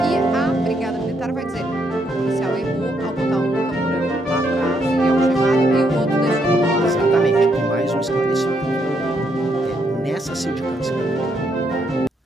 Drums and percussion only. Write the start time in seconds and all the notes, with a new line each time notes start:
0.45 concert bass drum, snare
0.99 concert bass drum, snare
1.54 concert bass drum, snare, crash
1.90 snare
2.08 concert bass drum, snare
2.63 concert bass drum, snare
2.99 snare
3.17 concert bass drum, snare
3.72 concert bass drum, snare
4.08 snare
4.26 concert bass drum, snare
4.80 concert bass drum, snare
5.17 snare
5.35 concert bass drum, snare
5.89 concert bass drum, snare, crash
6.26 snare
6.44 concert bass drum, snare
6.98 concert bass drum, snare
7.35 snare
7.53 concert bass drum, snare
8.08 concert bass drum, snare
8.44 snare
8.62 concert bass drum, snare
9.16 concert bass drum, snare
9.71 concert bass drum, snare
10.25 concert bass drum, snare, crash
10.62 snare
10.80 concert bass drum, snare
11.34 concert bass drum, snare
11.71 snare
11.89 concert bass drum, snare